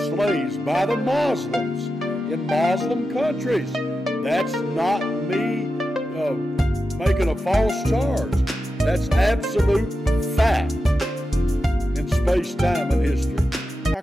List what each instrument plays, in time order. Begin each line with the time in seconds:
Already playing: analog synth pad D3 A#3 F4 A4, marimba A#3 D4 A4
0.27 marimba C4 D4 F4, analog synth pad C4 F4, synth pluck F5
0.75 synth pluck D5
0.90 synth pluck C5
1.22 marimba C4 D4 F4
1.54 analog synth pad G3 A#3, marimba A#3 F4 G4, synth pluck F5
2.01 marimba A#3 F4 G4, synth pluck D5
2.48 marimba A#3 F4 G4, synth pluck G5
2.64 synth pluck F5
2.80 analog synth pad C3 D#4, marimba C4 D#4 A#4
3.75 marimba C4 D#4 A#4, synth pluck D#5
4.06 analog synth pad D3 A#3 F4 A4, marimba A#3 D4 A4, synth pluck D5
4.38 synth pluck C5
4.54 marimba A#3 D4 A4, synth pluck A#4
5.01 marimba A#3 D4 A4, synth pluck D5
5.32 marimba C4 D4 F4, analog synth pad C4, synth pluck F5
5.80 synth pluck D5
5.96 synth pluck C5
6.27 marimba C4 D4 F4
6.58 analog synth bass G1, analog synth pad G3 A#3, marimba A#3 F4 G4, synth pluck F5, kick, shaker
6.75 shaker
6.90 closed hi-hat, shaker
7.06 analog synth bass A1, marimba A#3 F4 G4, synth pluck D5, kick, shaker
7.22 cross-stick, shaker
7.38 shaker
7.53 analog synth bass G1, marimba A#3 F4 G4, synth pluck G5, cross-stick, closed hi-hat, shaker
7.69 synth pluck F5, shaker
7.85 analog synth bass C2, analog synth pad C3 G3 D#4, marimba C4 D#4 A#4, shaker
8.00 shaker
8.16 closed hi-hat, shaker
8.33 analog synth bass C2, kick, cross-stick, shaker
8.48 clap, shaker
8.64 shaker
8.80 analog synth bass A1, marimba C4 D#4 A#4, synth pluck D#5, closed hi-hat, shaker
8.96 shaker
9.11 analog synth bass A#1, analog synth pad D3 F4 A4, marimba A#3 D4 A4, synth pluck D5, kick, shaker
9.27 shaker
9.43 synth pluck C5, closed hi-hat, shaker
9.59 analog synth bass A1, marimba A#3 D4 A4, synth pluck A#4, kick, shaker
9.75 cross-stick, shaker
9.90 shaker
10.06 analog synth bass A#1, marimba A#3 D4 A4, synth pluck D5, closed hi-hat, shaker
10.22 shaker
10.37 analog synth bass D2, marimba C4 D4 F4, analog synth pad C4, synth pluck F5, kick, shaker
10.54 shaker
10.69 closed hi-hat, shaker
10.85 analog synth bass D2, synth pluck D5, kick, shaker
11.01 synth pluck C5, cross-stick, clap, shaker
11.17 shaker
11.32 analog synth bass F1, marimba C4 D4 F4, closed hi-hat, shaker
11.48 shaker
11.64 analog synth bass G1, analog synth pad G3 A#3, marimba A#3 F4 G4, synth pluck F5, kick, shaker
11.80 shaker
11.96 closed hi-hat, shaker
12.11 analog synth bass A1, marimba A#3 F4 G4, synth pluck D5, kick, shaker
12.27 cross-stick, shaker
12.43 shaker
12.59 analog synth bass G1, marimba A#3 F4 G4, synth pluck G5, cross-stick, closed hi-hat, shaker
12.75 synth pluck F5, shaker
12.90 analog synth bass C2, analog synth pad C3 A#3 D#4, marimba C4 D#4 A#4, shaker
13.06 shaker
13.22 closed hi-hat, shaker
13.38 analog synth bass C2, kick, cross-stick, shaker
13.53 clap, shaker
13.69 shaker
13.85 analog synth bass A1, marimba C4 D#4 A#4, synth pluck D#5, closed hi-hat, shaker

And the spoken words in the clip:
slaves by the Muslims in Muslim countries. That's not me uh, making a false charge. That's absolute fact in space, time, and history. How